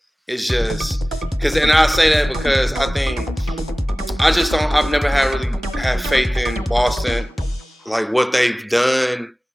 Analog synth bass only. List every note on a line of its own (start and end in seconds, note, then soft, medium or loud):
0.60 0.66 E1 medium
0.70 0.76 D1 loud
0.80 0.86 E1 medium
1.01 1.07 E1 medium
1.11 1.17 E1 loud
1.21 1.27 E1 medium
1.42 1.48 E1 medium
1.52 1.58 E1 loud
1.63 1.69 E1 medium
1.83 1.89 E1 medium
1.93 1.99 E1 loud
2.04 2.10 E1 medium
2.24 2.30 D1 medium
2.35 2.40 D1 loud
2.45 2.51 D1 medium
2.65 2.71 D1 medium
2.76 2.81 D1 loud
2.86 2.92 D1 medium
3.06 3.12 B1 medium
3.17 3.23 B1 loud
3.27 3.33 B1 medium
3.47 3.53 D1 medium
3.58 3.64 D1 loud
3.68 3.74 D1 medium
3.89 3.94 G1 medium
3.99 4.05 D1 loud
4.09 4.15 G1 medium
4.30 4.36 G1 medium
4.40 4.46 G1 loud
4.50 4.56 G1 medium
4.71 4.77 G1 medium
4.81 4.87 G1 loud
4.91 4.97 G1 medium
5.12 5.18 G1 medium
5.22 5.28 G1 loud
5.32 5.38 G1 medium
5.53 5.59 D1 medium
5.63 5.69 D1 loud
5.73 5.79 D1 medium
5.94 6.00 D1 medium
6.04 6.10 D1 loud
6.15 6.21 D1 medium
6.35 6.41 G1 medium
6.45 6.51 G1 loud
6.56 6.62 G1 medium
6.76 6.82 G1 medium
6.87 6.92 G1 loud
6.97 7.03 G1 medium
7.07 7.19 E1 medium
7.38 7.57 E1 loud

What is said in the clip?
it's just because, and I say that because I think I just don't. I've never had really had faith in Boston, like what they've done